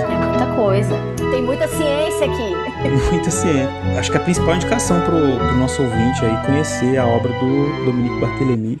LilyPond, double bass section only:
\new Staff \with { instrumentName = "Double bass section" } { \clef bass \time 2/4 \key e \major \tempo 4 = 114 e,,4 b,,4 | e,,4 e,,4 | dis,4 e,,4 | fis,,4 fis,,4 |
eis,,4 fis,,4 | \key g \major dis,4 e,,4 | g,,4 g,,4 | c,4 a,,4 | }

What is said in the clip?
É muita coisa. Tem muita ciência aqui. Muita ciência. Acho que a principal indicação pro, pro nosso ouvinte aí conhecer a obra do Dominique Barthélemy.